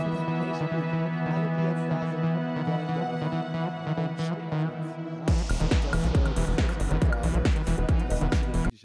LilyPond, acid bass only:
\new Staff \with { instrumentName = "Acid bass" } { \clef bass \time 4/4 \key c \lydian \tempo 4 = 138 e16 r16 e16 fis16 r16 dis16 e16 r16 e16 fis16 r16 dis16 e16 r16 e16 fis16 | r16 dis16 e16 r16 e16 fis16 r16 dis16 e16 r16 e16 fis16 r16 dis16 e16 r16 | e16 fis16 r16 dis16 e16 r16 e16 fis16 r16 dis16 e16 r4 r16 | e16 fis16 r16 dis16 e16 r16 e16 fis16 r16 dis16 e16 r16 e16 fis16 r16 dis16 |
e16 r16 e16 fis16 r16 dis16 e16 r16 e16 fis16 r16 dis16 e16 r16 e16 fis16 | }